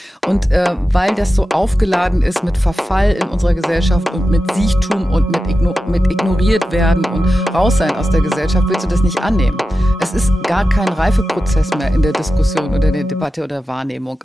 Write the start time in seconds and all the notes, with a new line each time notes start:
0.23 F#3, kick
0.34 F#1
0.44 F#1
0.66 kick
0.77 F#1
0.87 F#1
1.08 kick
1.19 F#1
1.30 F#1
1.51 kick
1.62 F#1
1.72 F#1
1.93 kick
2.04 F#1
2.15 F#1
2.36 kick
2.47 F#1
2.57 F#1
2.79 kick
2.90 F#1
3.00 F#1
3.21 kick
3.32 F#1
3.42 F#1
3.64 kick
3.75 F#1
3.85 F#1
4.06 kick
4.17 F#1
4.28 F#1
4.49 kick
4.60 F#1
4.70 F#1
4.91 kick
5.02 F#1
5.13 F#1
5.34 kick
5.45 F#1
5.55 F#1
5.76 kick
5.87 F#1
5.98 F#1
6.19 kick
6.30 F#1
6.40 F#1
6.62 kick
6.73 F#1
6.83 F#1
7.04 kick
7.15 F#1
7.25 F#1
7.47 kick
7.58 F#1
7.68 F#1
7.89 kick
8.00 F#1
8.10 F#1
8.32 kick
8.43 F#1
8.53 F#1
8.74 kick
8.85 F#1
8.96 F#1
9.17 kick
9.28 F#1
9.38 F#1
9.59 kick
9.70 F#1
9.81 F#1
10.02 kick
10.13 F#1
10.23 F#1
10.44 kick
10.55 F#1
10.66 F#1
10.87 kick
10.98 F#1
11.08 F#1
11.30 kick
11.40 F#1
11.51 F#1
11.72 kick
11.83 F#1
11.93 F#1
12.15 kick
12.26 F#1
12.36 F#1
12.57 kick
12.68 F#1
12.78 F#1